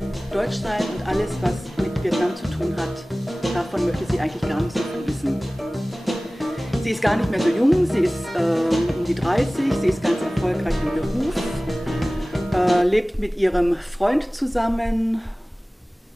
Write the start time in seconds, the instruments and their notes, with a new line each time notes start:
Already playing: hollow-body jazz guitar A#4 D#5
0.00 hollow-body jazz guitar E4
0.13 picked electric bass C2, muted hollow-body jazz guitar stroke, muted clean electric guitar stroke, snare, closed hi-hat
0.30 hollow-body jazz guitar E4 A#4 D#5, closed hi-hat
0.46 picked electric bass C3, clean electric guitar G3, muted hollow-body jazz guitar stroke, open hi-hat
0.63 clean electric guitar A#3, muted hollow-body jazz guitar stroke, snare, closed hi-hat
0.78 clean electric guitar A#3, muted hollow-body jazz guitar stroke, snare, closed hi-hat
0.96 picked electric bass C2, muted hollow-body jazz guitar stroke, closed hi-hat
1.11 picked electric bass A#1, hollow-body jazz guitar E4 A#4 D#5, muted clean electric guitar stroke, closed hi-hat
1.29 picked electric bass B1, clean electric guitar C4, muted hollow-body jazz guitar stroke, snare, closed hi-hat
1.45 picked electric bass C2, clean electric guitar A#3, kick, closed hi-hat
1.64 snare, closed hi-hat
1.78 clean electric guitar G3, hollow-body jazz guitar E4 A#4 D#5, kick, closed hi-hat
1.96 picked electric bass A#1, muted clean electric guitar stroke, kick, closed hi-hat
2.11 hollow-body jazz guitar E4 A#4 D#5, snare, closed hi-hat
2.29 clean electric guitar A#3, closed hi-hat
2.44 picked electric bass D#2, muted hollow-body jazz guitar stroke, muted clean electric guitar stroke, kick, closed hi-hat
2.61 clean electric guitar G3, hollow-body jazz guitar E4 A#4 D#5, closed hi-hat
2.77 picked electric bass C2, hollow-body jazz guitar E4 A#4 D#5, muted clean electric guitar stroke, snare, closed hi-hat
2.95 closed hi-hat
3.10 picked electric bass C3, clean electric guitar G3, muted hollow-body jazz guitar stroke, open hi-hat
3.27 clean electric guitar A#3, hollow-body jazz guitar E4 A#4 D#5, snare, closed hi-hat
3.42 picked electric bass C2, clean electric guitar A#3, muted hollow-body jazz guitar stroke, snare, closed hi-hat
3.60 muted hollow-body jazz guitar stroke, closed hi-hat
3.76 picked electric bass B1, hollow-body jazz guitar E4 A#4 D#5, muted clean electric guitar stroke, closed hi-hat
3.94 clean electric guitar C4, muted hollow-body jazz guitar stroke, kick, snare, closed hi-hat
4.10 picked electric bass C2, clean electric guitar A#3, kick, closed hi-hat
4.27 snare, closed hi-hat
4.42 clean electric guitar G3, hollow-body jazz guitar E4 A#4 D#5, kick, closed hi-hat
4.60 picked electric bass A#1, muted clean electric guitar stroke, kick, closed hi-hat
4.74 hollow-body jazz guitar E4 A#4 D#5, snare, closed hi-hat
4.94 clean electric guitar A#3
5.08 picked electric bass C2, muted clean electric guitar stroke, muted hollow-body jazz guitar stroke, kick, closed hi-hat
5.26 clean electric guitar G3, hollow-body jazz guitar E4 A#4 D#5, closed hi-hat
5.41 picked electric bass C2, muted clean electric guitar stroke, muted hollow-body jazz guitar stroke, snare, closed hi-hat
5.58 hollow-body jazz guitar E4 A#4 D#5, closed hi-hat
5.73 picked electric bass C3, clean electric guitar G3, muted hollow-body jazz guitar stroke, open hi-hat
5.91 clean electric guitar A#3, muted hollow-body jazz guitar stroke, snare, closed hi-hat
6.06 clean electric guitar A#3, muted hollow-body jazz guitar stroke, snare, closed hi-hat
6.25 muted hollow-body jazz guitar stroke
6.40 hollow-body jazz guitar E4 A#4 D#5, muted picked electric bass stroke, muted clean electric guitar stroke, closed hi-hat
6.57 picked electric bass C2, clean electric guitar C4, muted hollow-body jazz guitar stroke, snare, closed hi-hat
6.73 picked electric bass C2, clean electric guitar A#3, kick, closed hi-hat
6.91 snare, closed hi-hat
7.06 clean electric guitar G3, hollow-body jazz guitar E4 A#4 D#5, kick, closed hi-hat
7.24 picked electric bass A#1, muted clean electric guitar stroke, kick, closed hi-hat
7.38 hollow-body jazz guitar E4 A#4 D#5, snare, closed hi-hat
7.58 clean electric guitar A#3
7.72 picked electric bass D#2, muted hollow-body jazz guitar stroke, muted clean electric guitar stroke, kick, closed hi-hat
7.89 clean electric guitar G3, horn section G3 E4 A#4, hollow-body jazz guitar E4 A#4 D#5, closed hi-hat
8.05 picked electric bass C2, hollow-body jazz guitar E4 A#4 D#5, muted clean electric guitar stroke, closed hi-hat
8.23 horn section G3 E4 A#4, closed hi-hat
8.38 picked electric bass C3, clean electric guitar G3, muted hollow-body jazz guitar stroke, open hi-hat
8.55 clean electric guitar A#3, hollow-body jazz guitar E4 A#4 D#5, snare, closed hi-hat
8.70 picked electric bass C2, clean electric guitar A#3, snare, closed hi-hat
8.89 hollow-body jazz guitar E4 A#4 D#5, kick, closed hi-hat
9.04 picked electric bass B1, muted hollow-body jazz guitar stroke, muted clean electric guitar stroke, closed hi-hat
9.21 clean electric guitar C4, muted hollow-body jazz guitar stroke, kick, snare, closed hi-hat
9.37 picked electric bass C2, clean electric guitar A#3, kick, closed hi-hat
9.54 upright piano E3 G3 A#3 D#4, snare, closed hi-hat
9.69 clean electric guitar G3, hollow-body jazz guitar E4 A#4 D#5, kick, closed hi-hat
9.88 picked electric bass A#1, muted clean electric guitar stroke, kick, closed hi-hat
10.03 hollow-body jazz guitar E4 A#4 D#5, snare, closed hi-hat
10.20 upright piano E3 G3 A#3 D#4, clean electric guitar A#3, closed hi-hat
10.37 picked electric bass C2, muted clean electric guitar stroke, muted hollow-body jazz guitar stroke, kick, closed hi-hat
10.54 clean electric guitar G3, hollow-body jazz guitar E4 A#4 D#5, closed hi-hat
10.69 picked electric bass C2, upright piano E3 G3 A#3 D#4, muted hollow-body jazz guitar stroke, muted clean electric guitar stroke, snare, closed hi-hat
10.86 hollow-body jazz guitar E4 A#4 D#5
11.02 picked electric bass C3, clean electric guitar G3, muted hollow-body jazz guitar stroke, open hi-hat
11.19 clean electric guitar A#3, muted hollow-body jazz guitar stroke, snare, closed hi-hat
11.35 upright piano E3 G3 A#3 E4, clean electric guitar A#3, muted hollow-body jazz guitar stroke, snare, closed hi-hat
11.53 picked electric bass C2, muted hollow-body jazz guitar stroke
11.67 picked electric bass A#1, hollow-body jazz guitar E4 A#4 D#5, muted clean electric guitar stroke, closed hi-hat
11.86 picked electric bass B1, upright piano E3 G3 A#3 D#4, clean electric guitar C4, snare, closed hi-hat
12.02 picked electric bass C2, clean electric guitar A#3, kick, closed hi-hat
12.20 snare, closed hi-hat
12.33 clean electric guitar G3, hollow-body jazz guitar E4 A#4 D#5, kick, closed hi-hat
12.52 picked electric bass A#1, upright piano E3 G3 A#3 D#4, muted clean electric guitar stroke, kick, closed hi-hat
12.67 hollow-body jazz guitar E4 A#4 D#5, snare, closed hi-hat